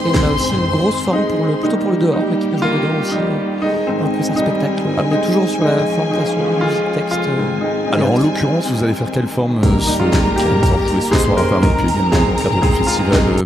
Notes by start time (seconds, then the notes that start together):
Already playing: G#2 D#3 C4 G#4 C5 D#5 C6
0.14 kick, snare, open hi-hat
0.39 G#2 D#3 C4, open hi-hat
0.52 snare, floor tom
1.13 G#3 D#4
1.63 D#3 G3 A#3 D#4 G4
2.13 G3 D#4
2.62 A#3 F4
2.89 D#3 G3 A#3
3.12 G3 D#4
3.62 G#3 C4 D#4 G#5
3.87 G#2 D#3 C4
4.36 G3 D#4
5.11 G#3 D#4
5.61 F3 G#3 C#4 D#4
6.11 G#3 D#4
6.38 C#3 F3 G#3
6.61 G#3 F4
7.11 G#3 F4
7.38 G#2 D#3 C4 G#5
7.61 G#3 D#4
7.86 G3 D#4
9.62 D#3 G3 A#3 G4 A#4 A#5, kick, open hi-hat
9.87 G3 D#4, open hi-hat
10.00 G#3 F4
10.13 kick, snare, open hi-hat
10.36 A#3 G4, open hi-hat
10.50 floor tom
10.63 kick, open hi-hat
10.88 open hi-hat
11.11 D#4 G#4 C5 C6, kick, snare, open hi-hat
11.26 floor tom
11.37 C#4 A#4, open hi-hat
11.62 G#2 D#3 C4 D#4 G#4 A#4 A#5, kick, open hi-hat
11.88 open hi-hat
12.12 C4 G#4, kick, snare, open hi-hat
12.38 open hi-hat
12.51 floor tom
12.62 G#2 D#3 C4 G#4, kick, open hi-hat
12.87 G#3 F4, open hi-hat
13.12 G#3 D#4, kick, snare, open hi-hat
13.26 floor tom
13.38 open hi-hat